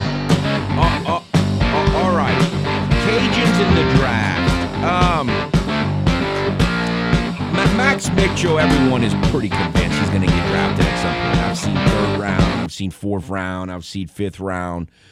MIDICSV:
0, 0, Header, 1, 6, 480
1, 0, Start_track
1, 0, Key_signature, -2, "minor"
1, 0, Tempo, 526316
1, 1713, Time_signature, 4, 2, 24, 8
1, 11545, End_track
2, 0, Start_track
2, 0, Title_t, "Distorted electric guitar"
2, 0, Program_c, 0, 30
2, 42, Note_on_c, 0, 43, 61
2, 50, Note_on_c, 0, 50, 74
2, 230, Note_off_c, 0, 43, 0
2, 234, Note_off_c, 0, 50, 0
2, 287, Note_on_c, 0, 50, 76
2, 289, Note_on_c, 0, 43, 65
2, 393, Note_off_c, 0, 50, 0
2, 397, Note_on_c, 0, 49, 90
2, 402, Note_off_c, 0, 43, 0
2, 402, Note_on_c, 0, 56, 94
2, 508, Note_off_c, 0, 49, 0
2, 511, Note_off_c, 0, 56, 0
2, 512, Note_on_c, 0, 43, 67
2, 518, Note_on_c, 0, 50, 75
2, 622, Note_off_c, 0, 43, 0
2, 623, Note_off_c, 0, 50, 0
2, 633, Note_on_c, 0, 43, 72
2, 633, Note_on_c, 0, 50, 77
2, 736, Note_off_c, 0, 43, 0
2, 740, Note_off_c, 0, 50, 0
2, 747, Note_on_c, 0, 43, 88
2, 751, Note_on_c, 0, 50, 97
2, 863, Note_off_c, 0, 43, 0
2, 865, Note_off_c, 0, 50, 0
2, 1221, Note_on_c, 0, 43, 71
2, 1223, Note_on_c, 0, 50, 68
2, 1419, Note_off_c, 0, 43, 0
2, 1420, Note_off_c, 0, 50, 0
2, 1462, Note_on_c, 0, 46, 102
2, 1479, Note_on_c, 0, 53, 117
2, 1577, Note_on_c, 0, 43, 94
2, 1580, Note_off_c, 0, 46, 0
2, 1586, Note_on_c, 0, 50, 101
2, 1588, Note_off_c, 0, 53, 0
2, 1598, Note_on_c, 0, 55, 98
2, 1817, Note_off_c, 0, 43, 0
2, 1822, Note_off_c, 0, 50, 0
2, 1828, Note_off_c, 0, 55, 0
2, 1834, Note_on_c, 0, 50, 64
2, 1835, Note_on_c, 0, 43, 65
2, 2025, Note_off_c, 0, 50, 0
2, 2026, Note_off_c, 0, 43, 0
2, 2073, Note_on_c, 0, 41, 93
2, 2075, Note_on_c, 0, 48, 108
2, 2178, Note_off_c, 0, 41, 0
2, 2186, Note_off_c, 0, 48, 0
2, 2304, Note_on_c, 0, 50, 69
2, 2307, Note_on_c, 0, 43, 65
2, 2405, Note_off_c, 0, 43, 0
2, 2416, Note_on_c, 0, 43, 81
2, 2419, Note_off_c, 0, 50, 0
2, 2430, Note_on_c, 0, 50, 90
2, 2531, Note_off_c, 0, 43, 0
2, 2532, Note_off_c, 0, 50, 0
2, 2542, Note_on_c, 0, 43, 67
2, 2543, Note_on_c, 0, 50, 74
2, 2653, Note_off_c, 0, 50, 0
2, 2657, Note_on_c, 0, 46, 83
2, 2659, Note_on_c, 0, 53, 87
2, 2667, Note_off_c, 0, 43, 0
2, 2667, Note_on_c, 0, 58, 90
2, 2896, Note_on_c, 0, 43, 91
2, 2897, Note_off_c, 0, 46, 0
2, 2898, Note_off_c, 0, 53, 0
2, 2902, Note_off_c, 0, 58, 0
2, 2903, Note_on_c, 0, 50, 101
2, 3014, Note_off_c, 0, 50, 0
2, 3016, Note_off_c, 0, 43, 0
2, 3018, Note_on_c, 0, 46, 86
2, 3023, Note_on_c, 0, 53, 96
2, 3033, Note_on_c, 0, 58, 88
2, 3374, Note_off_c, 0, 46, 0
2, 3378, Note_on_c, 0, 48, 94
2, 3380, Note_off_c, 0, 53, 0
2, 3382, Note_off_c, 0, 58, 0
2, 3384, Note_on_c, 0, 55, 93
2, 3386, Note_on_c, 0, 60, 111
2, 3610, Note_on_c, 0, 43, 83
2, 3616, Note_off_c, 0, 48, 0
2, 3620, Note_off_c, 0, 55, 0
2, 3620, Note_on_c, 0, 50, 84
2, 3621, Note_off_c, 0, 60, 0
2, 3730, Note_off_c, 0, 43, 0
2, 3731, Note_off_c, 0, 50, 0
2, 3741, Note_on_c, 0, 43, 57
2, 3742, Note_on_c, 0, 50, 60
2, 3846, Note_off_c, 0, 43, 0
2, 3846, Note_off_c, 0, 50, 0
2, 3856, Note_on_c, 0, 50, 64
2, 3857, Note_on_c, 0, 43, 58
2, 3967, Note_off_c, 0, 50, 0
2, 3971, Note_on_c, 0, 53, 91
2, 3978, Note_on_c, 0, 60, 92
2, 3984, Note_off_c, 0, 43, 0
2, 3986, Note_on_c, 0, 65, 98
2, 4210, Note_off_c, 0, 53, 0
2, 4213, Note_on_c, 0, 43, 60
2, 4213, Note_on_c, 0, 50, 63
2, 4217, Note_off_c, 0, 60, 0
2, 4221, Note_off_c, 0, 65, 0
2, 4311, Note_off_c, 0, 43, 0
2, 4320, Note_off_c, 0, 50, 0
2, 4322, Note_on_c, 0, 43, 57
2, 4331, Note_on_c, 0, 50, 66
2, 4442, Note_off_c, 0, 43, 0
2, 4443, Note_off_c, 0, 50, 0
2, 4453, Note_on_c, 0, 43, 60
2, 4454, Note_on_c, 0, 50, 74
2, 4654, Note_off_c, 0, 43, 0
2, 4655, Note_off_c, 0, 50, 0
2, 4811, Note_on_c, 0, 43, 84
2, 4818, Note_on_c, 0, 50, 94
2, 4919, Note_off_c, 0, 43, 0
2, 4938, Note_off_c, 0, 50, 0
2, 5052, Note_on_c, 0, 43, 64
2, 5058, Note_on_c, 0, 50, 63
2, 5168, Note_off_c, 0, 50, 0
2, 5179, Note_on_c, 0, 50, 87
2, 5182, Note_off_c, 0, 43, 0
2, 5189, Note_on_c, 0, 57, 108
2, 5295, Note_off_c, 0, 50, 0
2, 5299, Note_on_c, 0, 43, 68
2, 5303, Note_off_c, 0, 57, 0
2, 5305, Note_on_c, 0, 50, 71
2, 5497, Note_off_c, 0, 43, 0
2, 5500, Note_off_c, 0, 50, 0
2, 5531, Note_on_c, 0, 53, 87
2, 5541, Note_on_c, 0, 60, 103
2, 5652, Note_on_c, 0, 43, 70
2, 5654, Note_off_c, 0, 53, 0
2, 5657, Note_on_c, 0, 50, 97
2, 5659, Note_off_c, 0, 60, 0
2, 5664, Note_on_c, 0, 55, 94
2, 5887, Note_off_c, 0, 43, 0
2, 5891, Note_off_c, 0, 50, 0
2, 5898, Note_on_c, 0, 43, 56
2, 5900, Note_off_c, 0, 55, 0
2, 5902, Note_on_c, 0, 50, 67
2, 6015, Note_off_c, 0, 50, 0
2, 6018, Note_on_c, 0, 46, 92
2, 6025, Note_off_c, 0, 43, 0
2, 6025, Note_on_c, 0, 53, 90
2, 6027, Note_on_c, 0, 58, 92
2, 6618, Note_off_c, 0, 46, 0
2, 6622, Note_off_c, 0, 53, 0
2, 6622, Note_off_c, 0, 58, 0
2, 6746, Note_on_c, 0, 43, 57
2, 6746, Note_on_c, 0, 50, 67
2, 6868, Note_off_c, 0, 50, 0
2, 6869, Note_off_c, 0, 43, 0
2, 6872, Note_on_c, 0, 48, 87
2, 6878, Note_on_c, 0, 55, 92
2, 6984, Note_off_c, 0, 55, 0
2, 6985, Note_off_c, 0, 48, 0
2, 6987, Note_on_c, 0, 43, 89
2, 6994, Note_on_c, 0, 50, 94
2, 6995, Note_on_c, 0, 55, 99
2, 7219, Note_off_c, 0, 43, 0
2, 7226, Note_off_c, 0, 50, 0
2, 7227, Note_off_c, 0, 55, 0
2, 7336, Note_on_c, 0, 43, 59
2, 7342, Note_on_c, 0, 50, 70
2, 7441, Note_off_c, 0, 43, 0
2, 7451, Note_on_c, 0, 43, 88
2, 7454, Note_off_c, 0, 50, 0
2, 7465, Note_on_c, 0, 50, 98
2, 7573, Note_off_c, 0, 43, 0
2, 7573, Note_off_c, 0, 50, 0
2, 7583, Note_on_c, 0, 43, 72
2, 7584, Note_on_c, 0, 50, 73
2, 7697, Note_off_c, 0, 43, 0
2, 7698, Note_off_c, 0, 50, 0
2, 7708, Note_on_c, 0, 43, 70
2, 7709, Note_on_c, 0, 50, 67
2, 7831, Note_off_c, 0, 43, 0
2, 7831, Note_off_c, 0, 50, 0
2, 7839, Note_on_c, 0, 53, 86
2, 7841, Note_on_c, 0, 60, 94
2, 7848, Note_on_c, 0, 65, 89
2, 8067, Note_off_c, 0, 53, 0
2, 8070, Note_off_c, 0, 60, 0
2, 8071, Note_on_c, 0, 50, 72
2, 8072, Note_on_c, 0, 43, 62
2, 8073, Note_off_c, 0, 65, 0
2, 8189, Note_off_c, 0, 43, 0
2, 8189, Note_off_c, 0, 50, 0
2, 8200, Note_on_c, 0, 43, 64
2, 8200, Note_on_c, 0, 50, 72
2, 8299, Note_off_c, 0, 50, 0
2, 8303, Note_off_c, 0, 43, 0
2, 8310, Note_on_c, 0, 50, 74
2, 8314, Note_on_c, 0, 43, 61
2, 8504, Note_off_c, 0, 50, 0
2, 8505, Note_off_c, 0, 43, 0
2, 8673, Note_on_c, 0, 43, 84
2, 8678, Note_on_c, 0, 50, 96
2, 8786, Note_off_c, 0, 43, 0
2, 8788, Note_off_c, 0, 50, 0
2, 8919, Note_on_c, 0, 43, 60
2, 8920, Note_on_c, 0, 50, 66
2, 9020, Note_off_c, 0, 50, 0
2, 9031, Note_on_c, 0, 50, 82
2, 9036, Note_off_c, 0, 43, 0
2, 9037, Note_on_c, 0, 57, 101
2, 9145, Note_off_c, 0, 50, 0
2, 9148, Note_off_c, 0, 57, 0
2, 9156, Note_on_c, 0, 43, 65
2, 9161, Note_on_c, 0, 50, 66
2, 9346, Note_off_c, 0, 43, 0
2, 9349, Note_off_c, 0, 50, 0
2, 9396, Note_on_c, 0, 53, 96
2, 9404, Note_on_c, 0, 60, 90
2, 9507, Note_off_c, 0, 53, 0
2, 9511, Note_off_c, 0, 60, 0
2, 9515, Note_on_c, 0, 43, 86
2, 9528, Note_on_c, 0, 50, 102
2, 9529, Note_on_c, 0, 55, 90
2, 9747, Note_off_c, 0, 43, 0
2, 9750, Note_off_c, 0, 50, 0
2, 9754, Note_off_c, 0, 55, 0
2, 9756, Note_on_c, 0, 43, 63
2, 9761, Note_on_c, 0, 50, 74
2, 9867, Note_off_c, 0, 50, 0
2, 9871, Note_on_c, 0, 46, 97
2, 9875, Note_off_c, 0, 43, 0
2, 9884, Note_on_c, 0, 53, 89
2, 9886, Note_on_c, 0, 58, 107
2, 10465, Note_off_c, 0, 46, 0
2, 10471, Note_off_c, 0, 53, 0
2, 10472, Note_off_c, 0, 58, 0
2, 10606, Note_on_c, 0, 43, 69
2, 10610, Note_on_c, 0, 50, 68
2, 10715, Note_off_c, 0, 50, 0
2, 10719, Note_off_c, 0, 43, 0
2, 10719, Note_on_c, 0, 48, 86
2, 10725, Note_on_c, 0, 55, 94
2, 10825, Note_on_c, 0, 43, 84
2, 10828, Note_off_c, 0, 55, 0
2, 10829, Note_off_c, 0, 48, 0
2, 10834, Note_on_c, 0, 50, 88
2, 10839, Note_on_c, 0, 55, 104
2, 11062, Note_off_c, 0, 43, 0
2, 11066, Note_off_c, 0, 50, 0
2, 11069, Note_off_c, 0, 55, 0
2, 11202, Note_on_c, 0, 43, 65
2, 11206, Note_on_c, 0, 50, 68
2, 11317, Note_off_c, 0, 43, 0
2, 11319, Note_off_c, 0, 50, 0
2, 11327, Note_on_c, 0, 46, 79
2, 11334, Note_on_c, 0, 53, 98
2, 11425, Note_off_c, 0, 46, 0
2, 11430, Note_off_c, 0, 53, 0
2, 11436, Note_on_c, 0, 46, 59
2, 11441, Note_on_c, 0, 53, 70
2, 11545, Note_off_c, 0, 46, 0
2, 11545, Note_off_c, 0, 53, 0
2, 11545, End_track
3, 0, Start_track
3, 0, Title_t, "Picked electric bass"
3, 0, Program_c, 1, 34
3, 38, Note_on_c, 1, 31, 81
3, 259, Note_off_c, 1, 31, 0
3, 282, Note_on_c, 1, 31, 94
3, 390, Note_off_c, 1, 31, 0
3, 400, Note_on_c, 1, 37, 119
3, 509, Note_off_c, 1, 37, 0
3, 529, Note_on_c, 1, 31, 79
3, 634, Note_off_c, 1, 31, 0
3, 653, Note_on_c, 1, 31, 89
3, 742, Note_off_c, 1, 31, 0
3, 748, Note_on_c, 1, 31, 98
3, 862, Note_off_c, 1, 31, 0
3, 1242, Note_on_c, 1, 31, 79
3, 1461, Note_off_c, 1, 31, 0
3, 1470, Note_on_c, 1, 34, 91
3, 1583, Note_off_c, 1, 34, 0
3, 1610, Note_on_c, 1, 31, 87
3, 1825, Note_off_c, 1, 31, 0
3, 1847, Note_on_c, 1, 31, 80
3, 2063, Note_off_c, 1, 31, 0
3, 2068, Note_on_c, 1, 29, 100
3, 2181, Note_off_c, 1, 29, 0
3, 2317, Note_on_c, 1, 31, 89
3, 2426, Note_off_c, 1, 31, 0
3, 2434, Note_on_c, 1, 31, 98
3, 2544, Note_off_c, 1, 31, 0
3, 2558, Note_on_c, 1, 31, 89
3, 2654, Note_off_c, 1, 31, 0
3, 2660, Note_on_c, 1, 34, 98
3, 2888, Note_off_c, 1, 34, 0
3, 2906, Note_on_c, 1, 31, 90
3, 3020, Note_off_c, 1, 31, 0
3, 3037, Note_on_c, 1, 34, 101
3, 3369, Note_off_c, 1, 34, 0
3, 3379, Note_on_c, 1, 36, 93
3, 3607, Note_off_c, 1, 36, 0
3, 3612, Note_on_c, 1, 31, 87
3, 3732, Note_off_c, 1, 31, 0
3, 3741, Note_on_c, 1, 31, 78
3, 3857, Note_off_c, 1, 31, 0
3, 3863, Note_on_c, 1, 31, 83
3, 3978, Note_off_c, 1, 31, 0
3, 3997, Note_on_c, 1, 41, 97
3, 4212, Note_off_c, 1, 41, 0
3, 4218, Note_on_c, 1, 31, 91
3, 4335, Note_off_c, 1, 31, 0
3, 4342, Note_on_c, 1, 31, 70
3, 4458, Note_off_c, 1, 31, 0
3, 4469, Note_on_c, 1, 31, 77
3, 4693, Note_off_c, 1, 31, 0
3, 4813, Note_on_c, 1, 31, 83
3, 4933, Note_off_c, 1, 31, 0
3, 5049, Note_on_c, 1, 31, 69
3, 5164, Note_off_c, 1, 31, 0
3, 5170, Note_on_c, 1, 38, 93
3, 5291, Note_off_c, 1, 38, 0
3, 5301, Note_on_c, 1, 31, 81
3, 5529, Note_off_c, 1, 31, 0
3, 5537, Note_on_c, 1, 41, 100
3, 5643, Note_off_c, 1, 41, 0
3, 5649, Note_on_c, 1, 31, 84
3, 5883, Note_off_c, 1, 31, 0
3, 5892, Note_on_c, 1, 31, 81
3, 6013, Note_off_c, 1, 31, 0
3, 6017, Note_on_c, 1, 34, 97
3, 6588, Note_off_c, 1, 34, 0
3, 6734, Note_on_c, 1, 31, 76
3, 6854, Note_off_c, 1, 31, 0
3, 6859, Note_on_c, 1, 36, 98
3, 6977, Note_off_c, 1, 36, 0
3, 6981, Note_on_c, 1, 31, 81
3, 7209, Note_off_c, 1, 31, 0
3, 7343, Note_on_c, 1, 31, 79
3, 7459, Note_off_c, 1, 31, 0
3, 7464, Note_on_c, 1, 31, 91
3, 7579, Note_off_c, 1, 31, 0
3, 7596, Note_on_c, 1, 31, 86
3, 7706, Note_off_c, 1, 31, 0
3, 7711, Note_on_c, 1, 31, 83
3, 7823, Note_off_c, 1, 31, 0
3, 7842, Note_on_c, 1, 41, 100
3, 8061, Note_off_c, 1, 41, 0
3, 8078, Note_on_c, 1, 31, 91
3, 8180, Note_off_c, 1, 31, 0
3, 8186, Note_on_c, 1, 31, 77
3, 8301, Note_off_c, 1, 31, 0
3, 8310, Note_on_c, 1, 31, 80
3, 8535, Note_off_c, 1, 31, 0
3, 8679, Note_on_c, 1, 31, 89
3, 8785, Note_off_c, 1, 31, 0
3, 8906, Note_on_c, 1, 31, 82
3, 9021, Note_off_c, 1, 31, 0
3, 9035, Note_on_c, 1, 38, 92
3, 9146, Note_off_c, 1, 38, 0
3, 9163, Note_on_c, 1, 31, 76
3, 9375, Note_off_c, 1, 31, 0
3, 9380, Note_on_c, 1, 41, 90
3, 9498, Note_off_c, 1, 41, 0
3, 9529, Note_on_c, 1, 31, 95
3, 9743, Note_off_c, 1, 31, 0
3, 9748, Note_on_c, 1, 31, 77
3, 9853, Note_off_c, 1, 31, 0
3, 9858, Note_on_c, 1, 34, 102
3, 10429, Note_off_c, 1, 34, 0
3, 10613, Note_on_c, 1, 31, 74
3, 10715, Note_off_c, 1, 31, 0
3, 10725, Note_on_c, 1, 36, 95
3, 10823, Note_off_c, 1, 36, 0
3, 10829, Note_on_c, 1, 31, 88
3, 11054, Note_off_c, 1, 31, 0
3, 11195, Note_on_c, 1, 31, 75
3, 11299, Note_off_c, 1, 31, 0
3, 11305, Note_on_c, 1, 34, 90
3, 11420, Note_off_c, 1, 34, 0
3, 11435, Note_on_c, 1, 34, 75
3, 11545, Note_off_c, 1, 34, 0
3, 11545, End_track
4, 0, Start_track
4, 0, Title_t, "Muted distorted electric guitar strokes"
4, 872, Note_on_c, 9, 29, 58
4, 963, Note_off_c, 9, 29, 0
4, 987, Note_on_c, 9, 29, 58
4, 1078, Note_off_c, 9, 29, 0
4, 2182, Note_on_c, 9, 29, 57
4, 2273, Note_off_c, 9, 29, 0
4, 4930, Note_on_c, 9, 29, 54
4, 5022, Note_off_c, 9, 29, 0
4, 6625, Note_on_c, 9, 29, 53
4, 6716, Note_off_c, 9, 29, 0
4, 7230, Note_on_c, 9, 29, 61
4, 7321, Note_off_c, 9, 29, 0
4, 8797, Note_on_c, 9, 29, 59
4, 8889, Note_off_c, 9, 29, 0
4, 10478, Note_on_c, 9, 29, 52
4, 10569, Note_off_c, 9, 29, 0
4, 11082, Note_on_c, 9, 29, 58
4, 11173, Note_off_c, 9, 29, 0
4, 11545, End_track
5, 0, Start_track
5, 0, Title_t, "Muted picked electric bass strokes"
5, 872, Note_on_c, 9, 29, 41
5, 964, Note_off_c, 9, 29, 0
5, 1004, Note_on_c, 9, 29, 41
5, 1095, Note_off_c, 9, 29, 0
5, 2203, Note_on_c, 9, 29, 43
5, 2294, Note_off_c, 9, 29, 0
5, 4947, Note_on_c, 9, 29, 38
5, 5038, Note_off_c, 9, 29, 0
5, 6606, Note_on_c, 9, 29, 39
5, 6697, Note_off_c, 9, 29, 0
5, 7227, Note_on_c, 9, 29, 39
5, 7318, Note_off_c, 9, 29, 0
5, 8790, Note_on_c, 9, 29, 41
5, 8882, Note_off_c, 9, 29, 0
5, 10482, Note_on_c, 9, 29, 38
5, 10573, Note_off_c, 9, 29, 0
5, 11097, Note_on_c, 9, 29, 36
5, 11188, Note_off_c, 9, 29, 0
5, 11545, End_track
6, 0, Start_track
6, 0, Title_t, "Drums"
6, 275, Note_on_c, 9, 38, 121
6, 275, Note_on_c, 9, 46, 67
6, 276, Note_on_c, 9, 39, 93
6, 367, Note_off_c, 9, 38, 0
6, 367, Note_off_c, 9, 39, 0
6, 367, Note_off_c, 9, 46, 0
6, 752, Note_on_c, 9, 36, 110
6, 754, Note_on_c, 9, 46, 62
6, 843, Note_off_c, 9, 36, 0
6, 845, Note_off_c, 9, 46, 0
6, 1226, Note_on_c, 9, 38, 108
6, 1226, Note_on_c, 9, 46, 62
6, 1243, Note_on_c, 9, 39, 92
6, 1318, Note_off_c, 9, 38, 0
6, 1318, Note_off_c, 9, 46, 0
6, 1334, Note_off_c, 9, 39, 0
6, 1469, Note_on_c, 9, 36, 92
6, 1560, Note_off_c, 9, 36, 0
6, 1702, Note_on_c, 9, 46, 73
6, 1706, Note_on_c, 9, 36, 109
6, 1793, Note_off_c, 9, 46, 0
6, 1797, Note_off_c, 9, 36, 0
6, 2192, Note_on_c, 9, 38, 127
6, 2192, Note_on_c, 9, 46, 65
6, 2197, Note_on_c, 9, 39, 92
6, 2283, Note_off_c, 9, 38, 0
6, 2283, Note_off_c, 9, 46, 0
6, 2288, Note_off_c, 9, 39, 0
6, 2655, Note_on_c, 9, 46, 66
6, 2660, Note_on_c, 9, 36, 113
6, 2746, Note_off_c, 9, 46, 0
6, 2751, Note_off_c, 9, 36, 0
6, 3139, Note_on_c, 9, 38, 68
6, 3156, Note_on_c, 9, 39, 91
6, 3230, Note_off_c, 9, 38, 0
6, 3247, Note_off_c, 9, 39, 0
6, 3368, Note_on_c, 9, 45, 97
6, 3459, Note_off_c, 9, 45, 0
6, 3491, Note_on_c, 9, 43, 90
6, 3582, Note_off_c, 9, 43, 0
6, 3602, Note_on_c, 9, 38, 118
6, 3602, Note_on_c, 9, 46, 58
6, 3609, Note_on_c, 9, 36, 114
6, 3694, Note_off_c, 9, 38, 0
6, 3694, Note_off_c, 9, 46, 0
6, 3700, Note_off_c, 9, 36, 0
6, 3868, Note_on_c, 9, 39, 74
6, 3959, Note_off_c, 9, 39, 0
6, 4077, Note_on_c, 9, 38, 104
6, 4077, Note_on_c, 9, 46, 57
6, 4090, Note_on_c, 9, 36, 113
6, 4115, Note_on_c, 9, 39, 102
6, 4168, Note_off_c, 9, 38, 0
6, 4168, Note_off_c, 9, 46, 0
6, 4181, Note_off_c, 9, 36, 0
6, 4207, Note_off_c, 9, 39, 0
6, 4570, Note_on_c, 9, 38, 101
6, 4570, Note_on_c, 9, 46, 61
6, 4574, Note_on_c, 9, 36, 109
6, 4662, Note_off_c, 9, 38, 0
6, 4662, Note_off_c, 9, 46, 0
6, 4665, Note_off_c, 9, 36, 0
6, 5049, Note_on_c, 9, 38, 103
6, 5049, Note_on_c, 9, 46, 57
6, 5053, Note_on_c, 9, 36, 111
6, 5077, Note_on_c, 9, 39, 80
6, 5140, Note_off_c, 9, 38, 0
6, 5140, Note_off_c, 9, 46, 0
6, 5144, Note_off_c, 9, 36, 0
6, 5169, Note_off_c, 9, 39, 0
6, 5534, Note_on_c, 9, 38, 108
6, 5534, Note_on_c, 9, 46, 61
6, 5535, Note_on_c, 9, 36, 115
6, 5625, Note_off_c, 9, 38, 0
6, 5625, Note_off_c, 9, 46, 0
6, 5626, Note_off_c, 9, 36, 0
6, 5801, Note_on_c, 9, 39, 62
6, 5892, Note_off_c, 9, 39, 0
6, 6015, Note_on_c, 9, 38, 106
6, 6015, Note_on_c, 9, 46, 56
6, 6018, Note_on_c, 9, 36, 109
6, 6028, Note_on_c, 9, 39, 100
6, 6106, Note_off_c, 9, 38, 0
6, 6106, Note_off_c, 9, 46, 0
6, 6109, Note_off_c, 9, 36, 0
6, 6120, Note_off_c, 9, 39, 0
6, 6502, Note_on_c, 9, 36, 104
6, 6502, Note_on_c, 9, 38, 108
6, 6502, Note_on_c, 9, 46, 56
6, 6593, Note_off_c, 9, 36, 0
6, 6593, Note_off_c, 9, 38, 0
6, 6593, Note_off_c, 9, 46, 0
6, 6978, Note_on_c, 9, 38, 116
6, 6978, Note_on_c, 9, 46, 57
6, 6982, Note_on_c, 9, 36, 108
6, 6994, Note_on_c, 9, 39, 94
6, 7069, Note_off_c, 9, 38, 0
6, 7069, Note_off_c, 9, 46, 0
6, 7073, Note_off_c, 9, 36, 0
6, 7086, Note_off_c, 9, 39, 0
6, 7462, Note_on_c, 9, 38, 109
6, 7462, Note_on_c, 9, 46, 52
6, 7463, Note_on_c, 9, 36, 111
6, 7553, Note_off_c, 9, 38, 0
6, 7553, Note_off_c, 9, 46, 0
6, 7554, Note_off_c, 9, 36, 0
6, 7719, Note_on_c, 9, 39, 70
6, 7810, Note_off_c, 9, 39, 0
6, 7941, Note_on_c, 9, 38, 112
6, 7941, Note_on_c, 9, 46, 55
6, 7942, Note_on_c, 9, 36, 103
6, 7946, Note_on_c, 9, 39, 105
6, 8032, Note_off_c, 9, 38, 0
6, 8032, Note_off_c, 9, 46, 0
6, 8033, Note_off_c, 9, 36, 0
6, 8037, Note_off_c, 9, 39, 0
6, 8419, Note_on_c, 9, 38, 104
6, 8419, Note_on_c, 9, 46, 62
6, 8422, Note_on_c, 9, 36, 110
6, 8510, Note_off_c, 9, 38, 0
6, 8510, Note_off_c, 9, 46, 0
6, 8513, Note_off_c, 9, 36, 0
6, 8893, Note_on_c, 9, 38, 98
6, 8893, Note_on_c, 9, 46, 61
6, 8901, Note_on_c, 9, 36, 105
6, 8915, Note_on_c, 9, 39, 92
6, 8985, Note_off_c, 9, 38, 0
6, 8985, Note_off_c, 9, 46, 0
6, 8993, Note_off_c, 9, 36, 0
6, 9006, Note_off_c, 9, 39, 0
6, 9371, Note_on_c, 9, 38, 116
6, 9371, Note_on_c, 9, 46, 59
6, 9381, Note_on_c, 9, 36, 126
6, 9462, Note_off_c, 9, 38, 0
6, 9462, Note_off_c, 9, 46, 0
6, 9472, Note_off_c, 9, 36, 0
6, 9646, Note_on_c, 9, 39, 68
6, 9738, Note_off_c, 9, 39, 0
6, 9852, Note_on_c, 9, 38, 106
6, 9852, Note_on_c, 9, 46, 57
6, 9860, Note_on_c, 9, 36, 100
6, 9873, Note_on_c, 9, 39, 95
6, 9943, Note_off_c, 9, 38, 0
6, 9943, Note_off_c, 9, 46, 0
6, 9952, Note_off_c, 9, 36, 0
6, 9964, Note_off_c, 9, 39, 0
6, 10338, Note_on_c, 9, 38, 109
6, 10338, Note_on_c, 9, 46, 53
6, 10343, Note_on_c, 9, 36, 108
6, 10429, Note_off_c, 9, 38, 0
6, 10429, Note_off_c, 9, 46, 0
6, 10434, Note_off_c, 9, 36, 0
6, 10818, Note_on_c, 9, 38, 99
6, 10818, Note_on_c, 9, 46, 56
6, 10824, Note_on_c, 9, 36, 97
6, 10840, Note_on_c, 9, 39, 90
6, 10910, Note_off_c, 9, 38, 0
6, 10910, Note_off_c, 9, 46, 0
6, 10915, Note_off_c, 9, 36, 0
6, 10932, Note_off_c, 9, 39, 0
6, 11301, Note_on_c, 9, 38, 124
6, 11301, Note_on_c, 9, 46, 57
6, 11307, Note_on_c, 9, 36, 113
6, 11392, Note_off_c, 9, 38, 0
6, 11392, Note_off_c, 9, 46, 0
6, 11399, Note_off_c, 9, 36, 0
6, 11545, End_track
0, 0, End_of_file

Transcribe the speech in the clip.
Uh, uh, uh, all right. Cajuns in the draft. Um, Max Mitchell, everyone is pretty convinced he's going to get drafted at some point. I've seen third round, I've seen fourth round, I've seen fifth round.